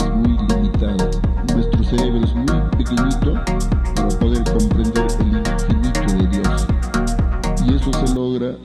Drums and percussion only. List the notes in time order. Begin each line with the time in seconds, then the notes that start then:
0.00 closed hi-hat
0.25 kick
0.49 closed hi-hat
0.74 kick
0.99 closed hi-hat
1.12 closed hi-hat
1.24 kick
1.49 closed hi-hat
1.73 kick
1.98 closed hi-hat
2.23 kick
2.48 closed hi-hat
2.73 kick
2.86 shaker
2.97 closed hi-hat
3.11 closed hi-hat, shaker
3.22 kick
3.47 closed hi-hat
3.60 shaker
3.72 kick
3.85 shaker
3.97 closed hi-hat
4.10 shaker
4.21 kick
4.35 shaker
4.46 closed hi-hat
4.60 shaker
4.71 kick
4.84 shaker
4.96 closed hi-hat
5.09 closed hi-hat, shaker
5.20 kick
5.45 closed hi-hat
5.59 shaker
5.70 kick
5.84 shaker
5.95 closed hi-hat
6.08 shaker
6.20 kick
6.33 shaker
6.44 closed hi-hat
6.58 shaker
6.69 kick
6.83 shaker
6.94 closed hi-hat
7.07 closed hi-hat, shaker
7.19 kick
7.44 closed hi-hat
7.57 shaker
7.68 kick
7.82 shaker
7.93 closed hi-hat
8.07 shaker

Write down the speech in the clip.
es muy limitada. Nuestro cerebro es muy pequeñito para poder comprender el infinito de Dios. Y eso se logra